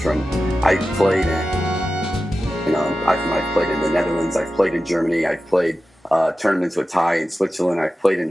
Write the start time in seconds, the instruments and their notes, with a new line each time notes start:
0.02 upright bass C2, steel-string acoustic guitar C3 F#3 A#3 D#4, trombone section D#3 F#3 C4, trumpet section A#3 D#4 F#4 C5, kick
0.21 trombone section F#3 A#3 C#4, trumpet section A#3 D#4 F#4 C#5
0.31 upright bass A#1, steel-string acoustic guitar C3 F#3 A#3 D#4, grand piano F#3 A#3 C4 D#4 F#4, kick, hi-hat pedal, ride
0.50 kick, ride
0.62 upright bass F#1, steel-string acoustic guitar C3 F#3 A#3 D#4, trombone section F#3 A#3 D#4, trumpet section C4 F#4 A#4 D#5, kick, ride
0.81 trombone section F#3 A#3 F4, trumpet section D#4 A#4 C5 F5, snare, ride
0.92 upright bass F#2, steel-string acoustic guitar C3 F#3 A#3 D#4, hi-hat pedal
1.11 trombone section A#3 C#4 F#4, trumpet section C#4 A#4 F5 F#5, ride
1.22 upright bass D#2, steel-string acoustic guitar D#3 G#3 C#4 F#4, kick, ride
1.52 upright bass F2, steel-string acoustic guitar D#3 G#3 C#4 F#4, grand piano F#3 A#3 C#4 F4 G#4, kick, hi-hat pedal, ride
1.63 snare
1.73 snare
1.82 upright bass F#2, steel-string acoustic guitar D#3 G#3 C#4 F#4
2.02 snare
2.13 upright bass G#2, steel-string acoustic guitar D#3 G#3 C#4 F#4, snare, hi-hat pedal
2.32 kick, crash
2.38 grand piano A#2 A#3, steel-string acoustic guitar A#3
2.43 upright bass A#1, trombone section A#2 F3 G#3 C#4, grand piano C#4, steel-string acoustic guitar C#4, trumpet section G#4 C#5 F5 A#5, kick, crash
2.47 grand piano G#4 C#5
2.53 steel-string acoustic guitar G#4
2.74 grand piano D#5
2.82 grand piano G#5
2.90 grand piano C6
2.99 grand piano D#6
3.09 grand piano G#6
3.20 grand piano C7
3.32 grand piano D#7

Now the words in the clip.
from. I played in and um, I've, I've played in the Netherlands. I've played in Germany. I've played uh, tournaments with Ty in Switzerland. I've played in